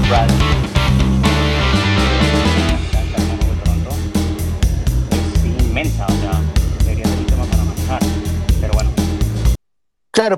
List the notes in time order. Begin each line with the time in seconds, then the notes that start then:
0.04 G2 G3 D4, kick
0.16 C2 C3 G3, kick
0.28 snare, open hi-hat
0.40 D2 D3 A3, kick
0.52 C2 C3 G3, kick
0.64 muted distorted electric guitar stroke, muted overdriven electric guitar stroke, snare
0.76 C2 C3 G3, kick, open hi-hat
0.88 C2 C3 G3, kick
1.00 C2 C3 G3, kick
1.24 D2 D3 A3 D4, snare, open hi-hat
1.60 C2 C3 G3
1.73 G2 G3 D4, snare
1.84 G2 G3 D4
1.96 C2 C3 G3 C4, snare
2.20 D2 D3 A3 D4, snare
2.34 snare
2.45 E2 E3 B3 E4, snare
2.57 snare
2.69 E1, kick, crash
2.93 E1, kick, closed hi-hat
3.17 E1, snare, closed hi-hat
3.41 E1, kick, closed hi-hat
3.66 E2, kick, closed hi-hat
3.90 E1, snare, closed hi-hat
4.14 E1, snare, closed hi-hat
4.38 E1, closed hi-hat
4.63 E1, kick, closed hi-hat
4.87 B1, kick, closed hi-hat
5.11 E1, snare, closed hi-hat
5.35 E2, kick, closed hi-hat
5.59 E1, kick, closed hi-hat
5.84 A1, closed hi-hat
6.08 G1, snare, closed hi-hat
6.32 D#2, closed hi-hat
6.56 E1, kick, closed hi-hat
6.80 E1, kick, closed hi-hat
7.04 E1, snare, closed hi-hat
7.28 E1, kick, closed hi-hat
7.41 snare
7.52 E2, kick, closed hi-hat
7.77 E1, snare, closed hi-hat
8.01 E1, snare, closed hi-hat
8.25 E1, closed hi-hat
8.49 E1, kick, closed hi-hat
8.73 B1, kick, closed hi-hat
8.97 E1, snare, closed hi-hat
9.21 A1, kick, closed hi-hat
9.35 snare
9.45 B1, kick, closed hi-hat